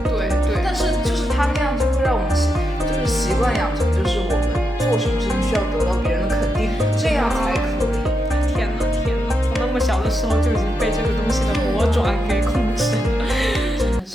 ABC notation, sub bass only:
X:1
M:4/4
L:1/8
Q:1/4=120
K:Cm
V:1 name="Sub bass" clef=bass
z C,, z G,,, z C,, z C,, | z E,, z E,,, z B,,, z E,, | z B,,, z B,, z A,,, z B,,, | z A,,, z A,, z E,,, z A,,, |
z C,, z G,,, z C,, z C,, | z E,, z E,,, z B,,, z E,, | z B,,, z B,, z A,,, z B,,, |]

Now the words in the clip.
对对。但是就是他那样就会让我们。就是习惯养成，就是我们做什么事情需要得到别人的肯定，这样才可以。天哪，天哪！从那么小的时候就已经被这个东西的魔爪给控制了，真的是。